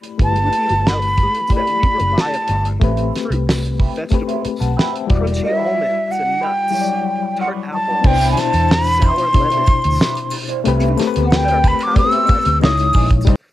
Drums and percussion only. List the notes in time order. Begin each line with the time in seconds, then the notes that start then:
0.03 closed hi-hat
0.19 kick, closed hi-hat
0.36 closed hi-hat
0.53 closed hi-hat
0.69 closed hi-hat
0.87 snare
1.02 closed hi-hat
1.17 kick, closed hi-hat
1.34 closed hi-hat
1.50 kick, closed hi-hat
1.67 closed hi-hat
1.83 kick, closed hi-hat
2.00 closed hi-hat
2.18 snare
2.34 closed hi-hat
2.48 closed hi-hat
2.65 closed hi-hat
2.81 kick, closed hi-hat
2.97 closed hi-hat
3.16 snare, closed hi-hat
3.32 closed hi-hat
3.49 snare
3.65 closed hi-hat
3.80 kick, open hi-hat
3.96 closed hi-hat
4.12 kick, closed hi-hat
4.29 closed hi-hat
4.45 closed hi-hat
4.62 closed hi-hat
4.79 snare
4.96 closed hi-hat
5.10 kick, closed hi-hat
5.27 closed hi-hat
8.04 kick, crash, muted triangle
8.19 closed hi-hat, muted triangle
8.37 snare, closed hi-hat, triangle
8.53 closed hi-hat, muted triangle
8.69 snare, muted triangle
8.85 closed hi-hat, muted triangle
9.02 kick, closed hi-hat, triangle
9.16 closed hi-hat, muted triangle
9.33 kick, closed hi-hat, muted triangle
9.50 closed hi-hat, muted triangle
9.66 kick, closed hi-hat, triangle
9.82 closed hi-hat, muted triangle
9.99 snare, muted triangle
10.15 closed hi-hat, muted triangle
10.30 open hi-hat, triangle
10.48 closed hi-hat, muted triangle
10.65 closed hi-hat, muted triangle
10.80 closed hi-hat, muted triangle
10.98 snare, closed hi-hat, triangle
11.14 closed hi-hat, muted triangle
11.31 snare, muted triangle
11.48 closed hi-hat, muted triangle
11.64 kick, closed hi-hat, triangle
11.79 closed hi-hat, muted triangle
11.96 kick, closed hi-hat, muted triangle
12.11 closed hi-hat, muted triangle
12.27 kick, closed hi-hat, triangle
12.43 closed hi-hat, muted triangle
12.61 snare, muted triangle
12.78 closed hi-hat, muted triangle
12.93 kick, open hi-hat, triangle
13.11 kick, closed hi-hat, muted triangle
13.27 kick, closed hi-hat, muted triangle